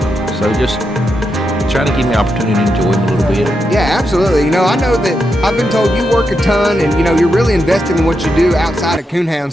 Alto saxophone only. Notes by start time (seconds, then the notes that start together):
4.27 G4
4.80 F4
5.06 G4
5.33 A#4
5.59 C5
6.39 A#4
6.66 A#4
6.80 G4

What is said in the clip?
So just trying to give me opportunity to enjoy him a little bit. Yeah, absolutely. You know, I know that I've been told you work a ton and, you know, you're really invested in what you do outside of Coonhound.